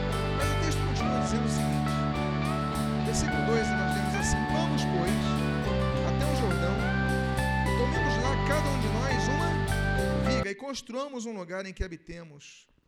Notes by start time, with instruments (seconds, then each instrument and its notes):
Already playing: fingered electric bass G1, steel-string acoustic guitar G3 D4 G4, accordion D4 G4 A4, mandolin B4, pedal steel guitar D5
0.09 overdriven electric guitar G3 A3 D4 G4, upright piano D4 G4 A4 D5, steel-string acoustic guitar A4, mandolin A4, pedal steel guitar C5, tambourine
0.23 overdriven electric guitar A3 D4 G4, tambourine
0.38 fingered electric bass G1, overdriven electric guitar G3 A3 D4 G4, mandolin F4 A4, tambourine
0.42 steel-string acoustic guitar A4
0.57 tambourine
0.68 overdriven electric guitar G3 A3 D4 G4, steel-string acoustic guitar A4, tambourine
0.82 overdriven electric guitar A3 D4 G4
0.96 fingered electric bass D2, overdriven electric guitar D3 F#3 A3 D4 F#4, accordion D4 F#4, upright piano E4 F#4 A4 D5, steel-string acoustic guitar E4 A4
1.00 accordion E4 A4, pedal steel guitar E5
1.14 tambourine
1.26 fingered electric bass D2, overdriven electric guitar F#3 A3 D4 F#4, steel-string acoustic guitar E4 A4
1.41 overdriven electric guitar A3 D4 F#4
1.56 overdriven electric guitar D3 F#3 A3 D4 F#4, steel-string acoustic guitar E4 A4, tambourine
1.72 tambourine
1.85 overdriven electric guitar F#3 A3 D4 F#4, steel-string acoustic guitar E4 A4, pedal steel guitar E5, tambourine
2.14 fingered electric bass D2, steel-string acoustic guitar D3 E4 A4, overdriven electric guitar F#3 A3 D4 F#4, pedal steel guitar D5, tambourine
2.29 overdriven electric guitar A3 D4 F#4
2.42 overdriven electric guitar F#3 A3 D4 F#4, steel-string acoustic guitar A4, pedal steel guitar E5, tambourine
2.46 steel-string acoustic guitar A3 E4
2.56 overdriven electric guitar A3 D4 F#4
2.61 tambourine
2.71 fingered electric bass D2, overdriven electric guitar D3 F#3 A3 D4 F#4, steel-string acoustic guitar E4
2.75 steel-string acoustic guitar A4, tambourine
2.99 overdriven electric guitar F#3 A3 D4 F#4
3.04 steel-string acoustic guitar A3 E4 A4, tambourine
3.16 overdriven electric guitar A3 D4 F#4
3.28 overdriven electric guitar D3 F#3, upright piano E4 F#4 A4 D5, accordion E4 F#4 A4, pedal steel guitar F#5
3.32 fingered electric bass D2, overdriven electric guitar A3 D4 F#4, steel-string acoustic guitar E4 A4, accordion D5, tambourine
3.49 tambourine
3.57 overdriven electric guitar F#3 A3, pedal steel guitar F#5
3.61 fingered electric bass D2, overdriven electric guitar D4 F#4, steel-string acoustic guitar E4 A4, tambourine
3.75 overdriven electric guitar A3 D4 F#4, tambourine
3.89 overdriven electric guitar D3 F#3 A3 D4 F#4, steel-string acoustic guitar E4 A4, tambourine
4.05 tambourine
4.14 steel-string acoustic guitar A4, pedal steel guitar A5
4.19 overdriven electric guitar F#3 A3 D4 F#4, steel-string acoustic guitar E4, tambourine
4.35 tambourine
4.48 fingered electric bass D2, steel-string acoustic guitar D3 E4 A4, overdriven electric guitar F#3 A3 D4 F#4, tambourine
4.63 overdriven electric guitar A3 D4 F#4, tambourine
4.77 overdriven electric guitar F#3 A3 D4 F#4, steel-string acoustic guitar E4 A4, tambourine
4.93 overdriven electric guitar A3 D4 F#4
5.06 fingered electric bass D2, overdriven electric guitar D3 F#3 A3 D4 F#4, steel-string acoustic guitar E4 A4, mandolin E4, tambourine
5.22 mandolin A4, tambourine
5.35 overdriven electric guitar F#3 A3 D4 F#4, steel-string acoustic guitar E4 A4, mandolin B4, tambourine
5.50 overdriven electric guitar A3 D4 F#4, tambourine
5.63 fingered electric bass C2, overdriven electric guitar C3 G3 C4 D4 G4, accordion C4 D4 G4 C5, upright piano D4 G4 C5 D5, steel-string acoustic guitar C5
5.67 mandolin C5
5.80 mandolin D5, tambourine
5.92 fingered electric bass C2, overdriven electric guitar G3 C4 D4 G4, steel-string acoustic guitar C5
5.97 mandolin C5
6.07 overdriven electric guitar C4 D4 G4
6.21 overdriven electric guitar C3 G3 C4 D4 G4, steel-string acoustic guitar C5, tambourine
6.36 tambourine
6.49 overdriven electric guitar G3 C4 D4 G4, steel-string acoustic guitar C5, pedal steel guitar F5, tambourine
6.65 tambourine
6.78 fingered electric bass C2, overdriven electric guitar G3 C4 D4 G4, steel-string acoustic guitar C5, pedal steel guitar G5, tambourine
6.93 overdriven electric guitar C4 D4 G4
7.07 overdriven electric guitar G3 C4 D4 G4, steel-string acoustic guitar C5, tambourine
7.22 overdriven electric guitar C4 D4 G4
7.37 fingered electric bass C2, overdriven electric guitar C3 G3 C4 D4 G4, steel-string acoustic guitar C5, pedal steel guitar A5, tambourine
7.66 overdriven electric guitar G3 C4 D4 G4, steel-string acoustic guitar C5, pedal steel guitar B5, tambourine
7.80 overdriven electric guitar C4 D4 G4
7.94 fingered electric bass G1, overdriven electric guitar G3 A3 D4 G4, accordion A3 D4 G4 A4, upright piano D4 G4 A4 D5, steel-string acoustic guitar A4, pedal steel guitar A5
8.09 tambourine
8.23 fingered electric bass G1, overdriven electric guitar G3 A3 D4 G4, steel-string acoustic guitar A4, pedal steel guitar B5
8.38 overdriven electric guitar A3 D4 G4
8.52 overdriven electric guitar G3 A3 D4 G4, steel-string acoustic guitar A4, tambourine
8.67 tambourine
8.80 overdriven electric guitar G3 A3 D4 G4, steel-string acoustic guitar A4, tambourine
8.96 tambourine
9.10 fingered electric bass G1, overdriven electric guitar G3 A3 D4 G4, steel-string acoustic guitar A4, pedal steel guitar A5, tambourine
9.24 overdriven electric guitar A3 D4 G4
9.38 overdriven electric guitar G3 A3 D4 G4, steel-string acoustic guitar A4, tambourine
9.53 overdriven electric guitar A3 D4 G4, tambourine
9.67 fingered electric bass G1, overdriven electric guitar G3 A3 D4 G4, steel-string acoustic guitar A4, tambourine
9.72 pedal steel guitar G5
9.83 tambourine
9.95 fingered electric bass C2, overdriven electric guitar C3 G3 C4 D4 G4, accordion C4 D4 G4 C5, upright piano D4 G4 C5, steel-string acoustic guitar C5, tambourine
9.99 upright piano D5
10.10 overdriven electric guitar C4 D4 G4
10.24 overdriven electric guitar C3 G3 C4 D4 G4, steel-string acoustic guitar C5, pedal steel guitar E5